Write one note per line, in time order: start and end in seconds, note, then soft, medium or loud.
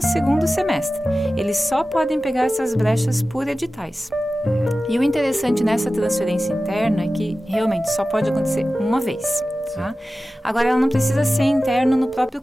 0.02 0.50 F2 medium
0.02 0.50 D#3 medium
0.02 0.51 A3 medium
0.02 0.39 F5 loud
0.38 0.56 D#5 medium
0.57 1.07 D5 medium
1.05 1.36 F2 soft
1.05 1.36 D#3 soft
1.05 1.36 A3 soft
1.05 1.26 C#5 medium
1.25 1.40 C5 medium
1.39 1.95 D5 medium
1.93 2.43 C5 medium
2.42 3.06 A4 medium
2.75 3.23 A#2 medium
2.75 3.23 G3 soft
2.75 3.23 D4 medium
4.12 4.44 D5 medium
4.46 4.76 A#2 soft
4.46 4.77 G3 soft
4.46 4.77 D4 soft
4.46 4.67 C5 medium
4.66 5.16 A#4 loud
5.14 5.35 A4 medium
5.34 5.40 G4 medium
5.48 6.80 F3 medium
5.48 6.81 G#3 medium
5.48 6.81 D#4 medium
5.48 6.04 G#4 medium
6.02 6.52 C5 medium
6.51 7.15 D5 medium
6.84 7.32 E3 medium
6.84 7.32 G#3 soft
6.84 7.33 D4 medium
7.53 7.88 E5 loud
7.88 8.19 D5 loud
8.21 8.68 D#3 medium
8.21 8.69 G3 medium
8.21 8.69 C4 medium
8.21 8.77 C5 loud
8.75 9.20 A#4 medium
9.24 9.88 D5 medium
10.61 10.92 A4 medium
10.93 11.41 A2 medium
10.93 11.41 G3 medium
10.93 11.41 C4 medium
10.93 11.18 C5 loud
11.17 11.38 D5 loud
11.40 11.61 D#5 loud
11.62 11.86 C5 loud
11.85 12.29 A4 medium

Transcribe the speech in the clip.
segundo semestre. Eles só podem pegar essas brechas por editais. Uhum. E o interessante nessa transferência interna é que realmente só pode acontecer uma vez. Tá? Agora, ela não precisa ser interna no próprio